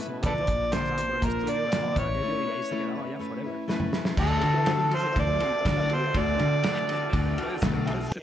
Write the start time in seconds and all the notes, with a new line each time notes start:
Already playing: A2
0.00 C#4 E4 B4
0.23 A#1 A#2 D3 F3 A#3 D4 A4 A#4 B4 D5, kick, closed hi-hat
0.47 A#1 D4 A#4, kick, closed hi-hat
0.52 F3 A#3
0.72 A#2 D3 F3 A#3 D4 C5, snare, closed hi-hat
0.77 A#4
0.98 F3 A#3 D4 A#4, closed hi-hat
1.22 A#2 F3 A#3 D4 A#4, kick, closed hi-hat
1.47 F3 A#3 D4 A#4 D5, closed hi-hat
1.71 A#2 D3 F3 A#3 D4 A#4, snare, closed hi-hat
1.96 A1 C#4 E4 B4 C#5, kick, closed hi-hat
2.21 A3 C#4 E4 B4
2.46 C#4 E4 B4
2.71 A3 C#4 E4 B4
2.95 C#4 E4 B4
3.19 A3 C#4 E4 B4
3.44 C#4 E4 B4
3.68 A3 C#4 E4 B4, snare
3.80 mid tom
3.92 C#4 E4 B4, snare
4.05 snare
4.17 D2 D3 A3 D4 F#4 A4, kick, crash
4.41 D3 D4 F#4 A4, ride
4.66 D3 A3 D4 F#4 A4, snare, ride
4.90 D4 F#4 A4, ride
4.95 C5
5.16 D2 A3 D4 F#4 A4 D5, kick, ride
5.40 D4 F#4 A4, ride
5.64 D3 A3 D4 F#4 A4, kick, snare, ride
5.89 D4 F#4 A4, ride
5.94 C5
6.14 D2 D3 A3 D4 F#4 A4 D5, kick, ride
6.39 D3 D4 F#4 A4, ride
6.63 D3 A3 D4 F#4 A4, snare, ride
6.88 D4 F#4 A4, ride
7.12 D2 A3 D4 F#4 A4, kick, ride
7.37 D4 F#4 A4, ride
7.62 B1 D3 A3 D4 F#4 A4, kick, snare, ride
7.87 D4 F#4 A4, ride